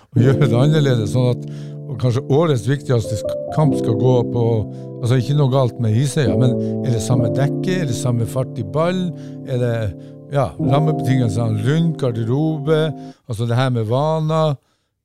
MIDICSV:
0, 0, Header, 1, 2, 480
1, 0, Start_track
1, 0, Tempo, 869565
1, 106, Time_signature, 4, 2, 24, 8
1, 7250, End_track
2, 0, Start_track
2, 0, Title_t, "Felt piano"
2, 0, Program_c, 0, 0
2, 89, Note_on_c, 0, 50, 65
2, 103, Note_on_c, 0, 57, 59
2, 118, Note_on_c, 0, 65, 63
2, 132, Note_on_c, 0, 72, 78
2, 208, Control_c, 0, 64, 127
2, 1537, Note_off_c, 0, 72, 0
2, 1679, Note_on_c, 0, 72, 61
2, 1782, Note_off_c, 0, 72, 0
2, 1790, Note_on_c, 0, 74, 67
2, 1911, Note_off_c, 0, 74, 0
2, 1920, Note_on_c, 0, 77, 62
2, 1995, Note_off_c, 0, 50, 0
2, 2002, Note_off_c, 0, 57, 0
2, 2008, Note_on_c, 0, 48, 73
2, 2010, Note_off_c, 0, 65, 0
2, 2022, Note_on_c, 0, 55, 62
2, 2034, Control_c, 0, 64, 0
2, 2037, Note_on_c, 0, 64, 65
2, 2052, Note_on_c, 0, 71, 75
2, 2127, Control_c, 0, 64, 127
2, 2146, Note_off_c, 0, 77, 0
2, 3435, Note_off_c, 0, 48, 0
2, 3442, Note_off_c, 0, 55, 0
2, 3450, Note_off_c, 0, 64, 0
2, 3457, Note_off_c, 0, 71, 0
2, 3458, Note_on_c, 0, 45, 70
2, 3466, Note_on_c, 0, 57, 68
2, 3473, Note_on_c, 0, 67, 66
2, 3474, Control_c, 0, 64, 0
2, 3480, Note_on_c, 0, 73, 80
2, 3573, Control_c, 0, 64, 127
2, 3926, Note_on_c, 0, 50, 70
2, 3940, Note_on_c, 0, 60, 65
2, 3942, Note_off_c, 0, 45, 0
2, 3946, Note_off_c, 0, 57, 0
2, 3949, Note_off_c, 0, 67, 0
2, 3953, Note_off_c, 0, 73, 0
2, 3954, Control_c, 0, 64, 0
2, 3955, Note_on_c, 0, 65, 62
2, 3969, Note_on_c, 0, 74, 74
2, 4064, Control_c, 0, 64, 127
2, 5834, Note_off_c, 0, 50, 0
2, 5841, Note_off_c, 0, 60, 0
2, 5847, Note_on_c, 0, 51, 69
2, 5848, Note_off_c, 0, 65, 0
2, 5856, Note_off_c, 0, 74, 0
2, 5862, Note_on_c, 0, 60, 65
2, 5872, Control_c, 0, 64, 0
2, 5876, Note_on_c, 0, 67, 64
2, 5891, Note_on_c, 0, 77, 74
2, 5955, Control_c, 0, 64, 127
2, 7250, Note_off_c, 0, 51, 0
2, 7250, Note_off_c, 0, 60, 0
2, 7250, Note_off_c, 0, 67, 0
2, 7250, Note_off_c, 0, 77, 0
2, 7250, End_track
0, 0, End_of_file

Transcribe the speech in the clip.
gjøre det annerledes, sånn at kanskje årets viktigste kamp skal gå på altså Ikke noe galt med Hisøya, men er det samme dekke? Er det samme fart i ball? Er det ja, rammebetingelsene rundt garderobe? Altså det her med vaner?